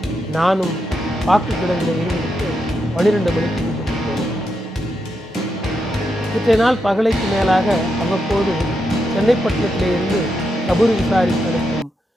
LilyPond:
<<
  \new Staff \with { instrumentName = "Distorted electric guitar" } { \clef bass \time 4/4 \key ees \minor \tempo 4 = 101 r4. <ees, bes, ees>8 <ees, bes,>8 <f, c f>8 <ees, bes,>8 <ges, des ges>8 | <ees, bes, ees>8 <ees, bes,>8 <ees, bes,>8 <aes, ees aes>8 <ees, bes,>8 <ees, bes, ees>8 <ees, bes,>8 r8 | r4. <ees, bes, ees>8 <aes, ees aes>4 r4 | <ees, bes, ees>1 |
<ees, bes, ees>1 | }
  \new Staff \with { instrumentName = "Picked electric bass" } { \clef bass \time 4/4 \key ees \minor r4. ees,,8 ees,,8 f,,8 ees,,8 ges,,8 | ees,,8 ees,,8 ees,,8 aes,,8 ees,,8 ees,,8 ees,,8 r8 | r4. ees,,8 aes,,4 r4 | ees,,4 ees,,4 ees,,8 ees,,8 ees,,8 ees,,8 |
ees,,8 ees,,8 ees,,4 ees,,8 ees,,8 ges,,8 ees,,8 | }
  \new DrumStaff \with { instrumentName = "Drums" } \drummode { \time 4/4 <bd cymr>8 cymr8 <cymr sn>8 <bd cymr>8 <bd cymr>8 <bd cymr>8 <cymr sn>8 <bd cymr>8 | <bd cymr>8 <bd cymr>8 <cymr sn>8 <bd cymr>8 <bd cymr>8 <bd cymr>8 <cymr sn>8 cymr8 | <bd cymr>8 cymr8 <cymr sn>8 <bd cymr>8 <bd cymr>8 cymr8 <cymc bd>4 | <cymc bd>8 <cymc bd>8 <cymc sn>8 cymc8 <cymc bd>8 <cymc bd>8 <cymc sn>8 cymc8 |
<cymc bd>8 <cymc bd>8 <cymc sn>8 cymc8 <cymc bd>8 <cymc bd>8 <cymc sn>8 cymc8 | }
>>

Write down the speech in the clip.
நானும் பாக்கு கிடங்கிலே இருந்துவிட்டு பனிரெண்டு மணிக்கு வீட்டுக்கு போனேன். இற்றை நாள் பகலைக்கு மேலாக அவ்வப்போது சென்னைப்பட்டினத்திலே இருந்து கபூர் விசாரித்து அனுப்பும்